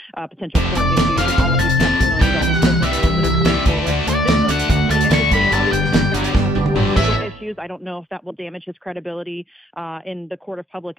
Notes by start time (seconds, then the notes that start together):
0.55 F1 F2 C3 F3 C4 D4 A4, kick, closed hi-hat
0.75 F1 F2 C3 C4 D4 A4 D5, closed hi-hat
0.96 F1 F2 C3 F3 C4 D4 A4, snare, closed hi-hat
1.16 F1 F2 C3 F3 C4 D4 A4 F5, closed hi-hat
1.28 closed hi-hat
1.38 F1 F2 C3 F3 C4 D4 A4 F5, kick, closed hi-hat
1.58 F1 F2 C3 C4 D4 A4 A5, closed hi-hat
1.70 closed hi-hat
1.78 F1 F2 C3 F3 C4 D4 A4, snare, closed hi-hat
2.00 B1 F2 C3 C4 D4 A4, kick, closed hi-hat
2.19 C2 C3 E3 G3 D4 G5, kick, closed hi-hat
2.24 G3 G4
2.41 C2 C3 E3 G3 D4 G4 G5, closed hi-hat
2.53 F#5, snare
2.62 C2 C3 E3 G3 D4 G4, snare, closed hi-hat
2.82 C2 C3 E3 G3 D4 G4 E5, closed hi-hat
2.93 closed hi-hat
3.03 C2 C3 E3, kick, closed hi-hat
3.07 E3 G3 D4 G4
3.23 C2 C3 E3 G4, closed hi-hat
3.28 G3 D4
3.44 C2 C3 E3 G3 D4 G4, snare, closed hi-hat
3.66 D2 D3 A3 D4 F#4, kick, closed hi-hat
3.86 D2 D3 A3 D4 F#4 D5, closed hi-hat
4.06 D2 D3 A3 D4 F#4 D5, closed hi-hat
4.10 A3
4.27 D2 D3 A3 D4, snare, closed hi-hat
4.32 F#4
4.48 D2 D3 A3 D4 F#4 F#5, closed hi-hat
4.53 A3
4.59 closed hi-hat
4.69 D2 D3 A3 D4 F#4 F#5, kick, closed hi-hat
4.89 D2 D3 A3 D4 A5, closed hi-hat
5.01 closed hi-hat
5.10 D2 D3 A3 D4 C#6, snare, closed hi-hat
5.14 F#4
5.30 G1 G2 D3 G3 B3 D4 G4 D5 B5, kick, closed hi-hat
5.34 G3 B3
5.50 G1 G2 D3 G3 A5, closed hi-hat
5.54 D3 B3 D4 G4
5.72 G1 G2 D3 B3 D4 G4 G5, closed hi-hat
5.77 G3
5.84 snare
5.92 G1 G2 D3 G3 B3 D4 G4, snare, closed hi-hat
6.14 G1 G2 D3 G3 B3 D4 G4, closed hi-hat
6.24 closed hi-hat
6.34 G1 G2 D3 G3 B3 D4 G4, kick, snare
6.55 G1 G2 D3 G3 B3 D4 G4, high tom
6.66 high tom
6.76 G1 G2 D3 G3 B3 D4 G4, mid tom
6.96 A1 A2 E3 A3 B3 C#4 E4 A4 C#5 E5, kick, crash